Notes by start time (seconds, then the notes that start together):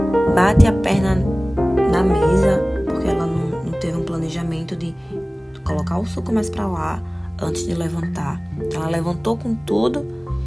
Already playing: G3 C#4 D#4
0.14 A#4
0.27 A#1
0.59 G#3 A#3 D4
0.93 F1
1.24 G#3 A#3 D4
1.57 C2 C3 F4
1.77 G4
1.90 A#3 C4 D#4
2.10 G#4
2.22 G1 A#4
2.43 C5
2.55 A#3 C4 D#4
2.87 F2 A3 D#4
3.08 G4
3.19 F3 A3 D#4
3.41 A4
3.50 C2 A4 A#4
3.73 C5
3.85 F3 A3 D#4
4.18 A#1 D4
4.40 F4
4.51 G#3 A#3 D4
4.73 G4
4.84 G2
5.05 G#4
5.15 G#3 B3 F4 G4
5.36 D#4
5.48 C2
5.68 C4
5.80 A#3 C4 D#4
6.01 A3
6.14 F2
6.46 A3 F4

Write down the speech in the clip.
bate a perna na mesa, porque ela não, não teve um planejamento de colocar o suco mais para lá antes de levantar. Ela levantou com tudo,